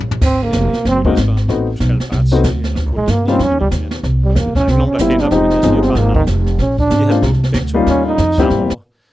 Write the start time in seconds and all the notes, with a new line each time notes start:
Already playing: A#1
0.00 floor tom
0.11 floor tom
0.21 G#1 C4, brush sweep, kick, snare, crash
0.43 A#3
0.52 F1, kick, snare, hi-hat pedal
0.73 muted upright bass stroke, snare
0.85 F#1 C4, brush sweep, kick, snare
1.05 G#3 A#3 C4 D#4 F#4, kick
1.16 G#1, kick, snare, hi-hat pedal
1.37 snare
1.48 A1 A3 B3 C4 D#4 F#4, brush sweep, kick, snare
1.80 B1, kick, snare, hi-hat pedal
2.00 muted upright bass stroke, snare
2.12 C2, brush sweep, kick, snare
2.32 A3 B3 C4 D#4 F#4
2.44 D2, kick, snare, hi-hat pedal
2.64 snare
2.76 D#2, brush sweep, kick, snare
2.86 C#2
2.96 A#1 G#3
3.07 G2 A#3, kick, snare, hi-hat pedal
3.27 G3 A#3 C4 C#4 D#4 F4, snare
3.39 F2 C#4, brush sweep, kick, snare
3.50 D#2
3.60 C#2 G3
3.71 D#2, kick, snare, hi-hat pedal
3.91 snare
4.03 C2, brush sweep, kick, snare
4.24 G3
4.35 E2 A#3, kick, snare, hi-hat pedal
4.46 C2
4.55 A#1 C#4, kick, snare
4.67 C2 C4, brush sweep, kick, snare
4.87 C#4, muted upright bass stroke
4.98 G1 G3 A#3 C4 E4 G4, kick, snare, hi-hat pedal
5.18 D4, snare
5.31 F1 F3 G#3 C4 D#4 G4, brush sweep, kick, snare
5.50 snare
5.62 G1 F3 G#3 C4 D#4 G#4, kick, snare, hi-hat pedal
5.82 C4, snare
5.95 G#1 A#3, brush sweep, kick, snare
6.15 D#3, kick
6.27 F1, kick, snare, hi-hat pedal
6.46 snare
6.58 A#1 C#4, brush sweep, kick, snare
6.78 D4, kick
6.90 G#1, kick, snare, hi-hat pedal
7.10 G#3 A#3 C4 D4 F4, snare
7.22 C2, brush sweep, kick, snare
7.33 snare
7.43 snare
7.54 D2, kick, snare, hi-hat pedal
7.74 G3 A#3 C#4 D#4 F4
7.86 D#2 C#4, brush sweep, kick, snare
8.06 D#4
8.18 F2, kick, snare, hi-hat pedal
8.37 G3 A#3 C4 E4 G4, kick, snare
8.50 G2, brush sweep, kick, snare
8.61 E2
8.70 C2, snare